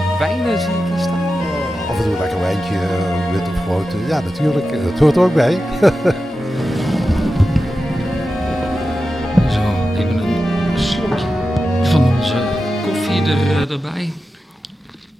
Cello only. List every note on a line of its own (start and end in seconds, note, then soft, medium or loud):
0.00 0.36 F#2 medium
0.44 1.42 F2 soft
1.40 2.37 D#2 soft
2.38 4.14 F2 soft
4.38 6.29 A#2 soft
6.34 6.84 C3 soft
6.83 7.33 A2 soft
7.32 8.28 A#2 soft
8.28 9.75 D#2 medium
9.74 10.20 F#2 soft
10.21 10.71 F2 soft
10.69 11.16 D2 soft
11.16 11.65 D#2 medium
11.63 12.13 F#2 medium
12.11 13.07 G#2 medium
13.08 13.57 G2 medium
13.56 13.64 E2 medium